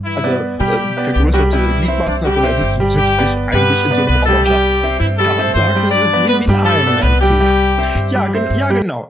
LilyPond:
<<
  \new Staff \with { instrumentName = "Grand piano" } { \time 4/4 \key g \major \tempo 4 = 163 r8 <b b' d''>4 <g g' g''>4 <b b' d''>4 <g g' g''>8 | <g g' g''>4 <c' c'' e''>4 <g g' g''>8 <c' c'' e''>4 <g g' g''>8~ | <g g' g''>8 <b b' d''>4 <g g' g''>4 <b b' d''>4 <g g' g''>8 | <g g' g''>4 <c' c'' e''>4 <g g' g''>8 <c' c'' e''>4 <g g' g''>8~ |
<g g' g''>8 <b b' d''>4 <g g' g''>4 <b b' d''>4 <g g' g''>8 | <g g' g''>4 <c' c'' e''>4 <g g' g''>8 <c' c'' e''>4 <g g' g''>8 | }
  \new Staff \with { instrumentName = "Horn section" } { \time 4/4 \key g \major <e e'>4 r8 <g g'>4. <g g'>8 <fis fis'>8 | <e e'>4. <d' d''>8 <g g'>4. r8 | <g g'>4 r8 <b b'>4. <b b'>8 <a a'>8 | <g g'>4. <e e'>8 <a a'>4 <c' c''>4 |
<d' d''>4 <b b'>8 r8 <a a'>4 <b b'>8 <g g'>8~ | <g g'>2~ <g g'>8 r4. | }
  \new Staff \with { instrumentName = "Upright bass" } { \clef bass \time 4/4 \key g \major g,4. b,4. c,4~ | c,4. c,4. g,,4~ | g,,4. g,4. c,4~ | c,4. g,4. g,4~ |
g,4. g,4. c,4~ | c,4. g,4. g,4 | }
>>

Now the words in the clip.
also äh, vergrößerte Gliedmaßen hat, sondern es ist, du sitzt bis eigentlich in so einem Roboter, kann man sagen. Es ist, es ist wie, wie ein Iron Man Suit. Ja, gen ja, genau.